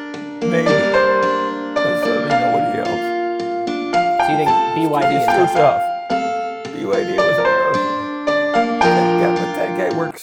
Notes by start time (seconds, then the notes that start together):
Already playing: D4 A#4
0.14 D3
0.41 A#3
0.66 G2 G3 A#3 D4 D5
0.70 A#4
0.94 C5
1.23 G3 D4
1.76 D3 D5
2.02 A#3 D5
2.30 A#2 F5
2.85 F3 F4
3.39 A#2
3.67 D4
3.93 F3 F5
4.19 G5
4.46 C4 A4 A5
5.01 C3 F5
5.28 F4 G5
5.55 F3 F5
6.10 C4 A4 F5
6.65 C3
6.93 F4
7.18 G2 D5
7.38 A#4
7.45 C5
7.74 G3 D4
8.27 D3 D5
8.54 A#3 F5
8.81 A#2 F3 D4 F4 A#4 G5
9.36 F3 F4
9.91 A#2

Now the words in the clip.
maybe, but certainly nobody else. So you think BYD it's and too Tesla? tough. BYD was a miracle. That guy, but that guy works